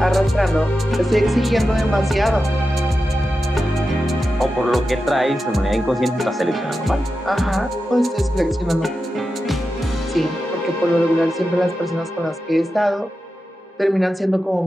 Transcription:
0.00 1.22 G#1 medium
0.00 0.88 A#3 medium
0.00 0.89 C4 medium
0.00 0.90 D#4 medium
0.00 0.91 G4 medium
0.00 1.56 G4 medium
0.00 1.56 A#4 medium
0.00 4.19 C5 medium
0.14 shaker medium
0.27 kick loud
0.27 shaker medium
0.47 shaker soft
0.80 shaker medium
0.91 1.21 A#3 medium
0.91 1.22 C4 medium
0.91 1.22 D#4 medium
0.91 1.23 G4 medium
0.91 cross-stick medium
0.91 shaker medium
1.12 shaker soft
1.24 1.54 C2 medium
1.24 1.54 A#3 medium
1.24 1.55 C4 medium
1.24 1.56 D#4 medium
1.24 1.56 G#4 medium
1.45 shaker medium
1.56 2.21 C#2 medium
1.56 3.52 G3 medium
1.56 3.53 C4 medium
1.56 3.53 D#4 medium
1.56 6.82 F4 medium
1.56 6.82 D#5 medium
1.56 4.20 G5 medium
1.56 kick loud
1.56 shaker medium
1.61 3.54 F4 medium
1.78 shaker soft
2.10 kick loud
2.10 cross-stick medium
2.10 shaker medium
2.25 3.58 C#2 medium
2.25 shaker soft
2.45 shaker soft
2.77 shaker medium
2.91 kick loud
2.91 shaker medium
3.10 shaker soft
3.24 kick medium
3.43 shaker medium
3.55 3.85 G#1 medium
3.55 3.85 G3 medium
3.55 3.86 C4 medium
3.55 3.86 D#4 medium
3.55 3.87 F4 medium
3.55 cross-stick medium
3.55 shaker medium
3.76 shaker soft
3.87 4.18 D#2 medium
3.87 4.18 G3 medium
3.87 4.19 C4 medium
3.87 4.19 D#4 medium
3.87 4.19 G4 medium
4.09 shaker medium
4.20 6.16 G#3 medium
4.20 6.16 A#3 medium
4.20 6.17 C#4 medium
4.20 6.83 G#5 medium
4.20 kick loud
4.20 shaker medium
4.25 6.18 F4 medium
4.41 shaker soft
4.74 kick medium
4.74 cross-stick medium
4.74 shaker medium
4.88 shaker medium
5.07 shaker soft
5.40 shaker medium
5.54 kick loud
5.54 shaker medium
5.73 shaker soft
6.06 shaker medium
6.18 6.49 G#3 medium
6.18 6.49 A#3 medium
6.18 6.50 C#4 medium
6.18 6.50 F4 medium
6.18 cross-stick medium
6.18 shaker medium
6.39 shaker soft
6.51 6.82 G#3 medium
6.51 6.83 A#3 medium
6.51 6.83 C#4 medium
6.51 6.83 G4 medium
6.72 shaker medium
6.83 8.79 G#3 medium
6.83 8.80 C4 medium
6.83 8.81 C#4 medium
6.83 9.47 G#4 medium
6.83 9.47 C5 medium
6.83 9.47 A#5 medium
6.83 kick loud
6.83 shaker soft
6.89 8.82 F4 medium
7.05 shaker soft
7.38 kick medium
7.38 cross-stick medium
7.38 shaker medium
7.53 shaker soft
7.71 shaker soft
8.04 shaker medium
8.18 kick loud
8.18 shaker medium
8.37 shaker soft
8.51 kick medium
8.70 shaker medium
8.82 9.13 G#3 medium
8.82 9.13 C4 medium
8.82 9.14 C#4 medium
8.82 9.14 F4 medium
8.82 cross-stick medium
8.82 shaker medium
9.03 shaker soft
9.15 9.45 G#3 medium
9.15 9.46 C4 medium
9.15 9.47 C#4 medium
9.15 9.47 G4 medium
9.36 shaker medium
9.45 9.67 A#3 medium
9.45 9.69 C4 medium
9.49 12.90 G#3 medium
9.49 9.70 D#4 medium
9.49 12.90 G4 medium
9.49 9.71 G4 medium
9.49 12.90 A#4 medium
9.49 12.90 C5 medium
9.49 kick medium
9.49 snare medium
9.77 13.57 A#3 medium
9.77 13.58 C4 medium
9.82 13.60 D#4 medium
9.82 13.61 G4 medium
9.82 kick medium
9.82 crash medium

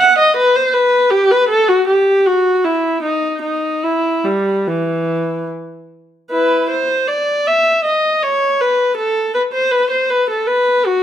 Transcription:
0.00 0.18 F#5 medium
0.19 0.37 D#5 medium
0.37 0.55 B4 medium
0.56 0.75 C5 medium
0.73 1.12 B4 medium
1.11 1.30 G4 medium
1.31 1.50 B4 medium
1.49 1.68 A4 medium
1.68 1.87 F#4 medium
1.88 2.25 G4 medium
2.26 2.64 F#4 medium
2.64 3.03 E4 medium
3.03 3.41 D#4 medium
3.42 3.82 D#4 medium
3.84 4.25 E4 medium
4.24 4.66 G3 medium
4.66 5.48 E3 soft
6.31 6.67 E4 soft
6.31 6.68 B4 medium
6.70 7.08 C5 medium
7.08 7.46 D5 medium
7.47 7.84 E5 medium
7.85 8.22 D#5 medium
8.23 8.60 C#5 medium
8.61 8.98 B4 medium
8.97 9.34 A4 medium
9.34 9.42 B4 medium
9.53 9.71 C5 medium
9.71 9.90 B4 medium
9.91 10.09 C5 medium
10.10 10.28 B4 medium
10.30 10.48 A4 medium
10.47 10.85 B4 medium
10.86 11.03 F#4 medium

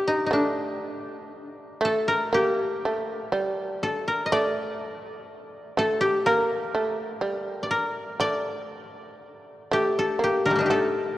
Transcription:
0.00 0.30 G3 medium
0.00 1.89 G4 medium
0.00 0.15 A4 medium
0.08 0.26 D#4 medium
0.26 0.39 D#4 soft
0.31 1.32 A3 medium
0.31 2.76 D4 medium
1.81 2.32 A3 medium
1.85 2.14 A4 medium
2.08 3.89 A#4 medium
2.33 2.83 A#3 medium
2.33 4.38 G4 medium
2.85 3.32 A3 medium
3.32 4.31 G3 medium
3.83 4.14 A4 medium
4.08 5.84 A#4 medium
4.26 4.38 D#5 medium
4.32 5.30 A3 medium
4.32 5.92 D5 loud
5.77 6.25 A3 medium
5.77 6.32 A4 medium
6.01 8.05 G4 medium
6.26 6.74 A#3 medium
6.26 7.71 A#4 medium
6.74 7.21 A3 medium
7.21 8.19 G3 medium
7.63 8.20 D5 medium
7.71 9.55 A#4 medium
8.20 9.20 A3 medium
8.20 9.81 D5 loud
9.72 10.19 A3 medium
9.72 10.24 G4 medium
9.99 10.52 A4 medium
10.19 10.70 A#3 medium
10.24 10.66 G4 medium
10.46 10.67 D3 soft
10.46 10.65 D#3 soft
10.46 10.77 A#4 medium
10.50 10.77 G3 soft
10.50 11.17 A3 soft
10.56 10.77 A#3 medium
10.56 11.17 D4 medium
10.61 11.17 D#4 medium
10.66 11.17 G4 medium
10.70 11.17 A3 medium
10.70 11.17 A4 medium

